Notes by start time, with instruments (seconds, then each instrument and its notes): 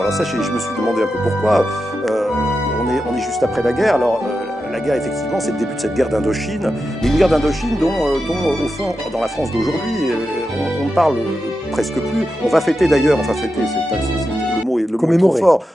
0.01 double bass section G1, cello section G2, bassoon B3, clarinet E5, oboe G5, flute E6, violin section E6
0.38 viola section B3 D4, french horn section B3 G4, violin section G4 D6, clarinet D5, flute D6
0.76 viola section B3 D4, french horn section B3 G4, violin section G4 C6, clarinet C5, flute C6
1.13 double bass section G1, cello section G2, clarinet B4, flute B5, violin section B5
1.51 viola section B3 D4, french horn section B3 G4, violin section G4 D6, clarinet D5, flute D6
1.91 french horn section B3 G4, viola section B3 D4, violin section G4
2.28 cello section D2, double bass section D2, bassoon A3, clarinet B4, oboe F#5, flute B5, violin section B5
2.66 viola section A3 D4, french horn section A3 F#4, violin section F#4
2.85 clarinet A4, flute A5, violin section A5
3.05 viola section A3 D4, bassoon A3, french horn section A3 F#4, clarinet F#4, violin section F#4 F#5, flute F#5, oboe F#5
3.42 double bass section E1, cello section E2, bassoon B3, clarinet G4, flute G5, violin section G5, oboe G5
3.79 viola section G3 B3, french horn section B3 G4, violin section G4 A5, clarinet A4, flute A5
4.20 viola section G3 B3, bassoon B3, french horn section B3 G4, clarinet G4, violin section G4 G5, flute G5, oboe G5
4.60 double bass section D2, cello section D2, timpani D3, bassoon A3, clarinet D4, flute D5, violin section D5, oboe F#5
4.68 timpani D3
4.75 timpani D3
4.84 timpani D3
4.91 timpani D3
5.00 viola section A3 D4, french horn section A3 F#4, violin section D4
5.08 timpani D3
5.16 timpani D3
5.24 timpani D3
5.32 timpani D3
5.41 timpani D3, french horn section A3 F#4, viola section A3 D4
5.49 timpani D3
5.57 timpani D3
5.63 timpani D3, violin section E4
5.72 timpani D3
5.79 cello section D2, double bass section D2, timpani D3, violin section F#4
5.86 timpani D3
5.93 timpani D3
6.01 timpani D3
6.10 timpani D3
6.17 timpani D3
6.21 viola section A3 D4, french horn section A3 F#4, violin section A4
6.26 timpani D3
6.33 timpani D3
6.41 timpani D3
6.50 timpani D3
6.58 timpani D3
6.63 timpani D3, viola section A3 D4, french horn section A3 F#4, violin section E5
6.73 timpani D3
6.81 timpani D3, violin section G4
6.88 timpani D3
7.01 tuba G1, double bass section G1, timpani G2, violin section G5, concert bass drum, crash
7.41 viola section D3 D4, cello section G4, violin section B4 D5
7.61 violin section A5
7.81 viola section D3 D4, cello section E4, violin section B4 D5 B5
8.20 tuba G1, double bass section G1, violin section D6
8.58 viola section D3 D4, violin section B4 D5
8.78 violin section C6
8.97 viola section D3 D4, cello section D4, violin section B4 D5 B5
9.17 violin section G5
9.35 tuba F#1, double bass section F#1, cello section F#4, violin section A5
9.54 violin section C6
9.72 viola section D3 D4, violin section A4 D5 B5
10.11 viola section D3 D4, violin section A4 D5 A5, cello section A4
10.48 tuba G1, double bass section G1, timpani G2, cello section B4, violin section G5
10.86 viola section G3 D4, cello section G4, violin section B4 D5
11.25 viola section G3 D4, violin section B4 C5 D5
11.63 tuba D2, double bass section D2, cello section A4, violin section D5
12.00 viola section A3 F#4, violin section A4 D5
12.21 violin section E5
12.39 viola section A3 F#4, violin section A4 D5 F#5, cello section B4
12.77 tuba D2, double bass section D2, cello section A4, violin section A5
13.14 viola section A3 F#4, cello section F#4, violin section A4 D5
13.36 violin section G5
13.55 viola section A3 F#4, cello section D4, violin section A4 D5 F#5
13.92 double bass section C#2, tuba C#2, cello section E4, violin section E5
14.29 viola section A3 E4, violin section A4 F#5, cello section A4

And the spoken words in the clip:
Alors ça, je, me suis demandé un peu pourquoi. On, est, on est juste après la guerre. Alors la guerre, effectivement, c'est le début de cette guerre d'Indochine, mais une guerre d'Indochine dont, dont, au fond, dans la France d'aujourd'hui, on, ne parle presque plus. On va fêter d'ailleurs, enfin fêter, c'est le mot est le mot fort.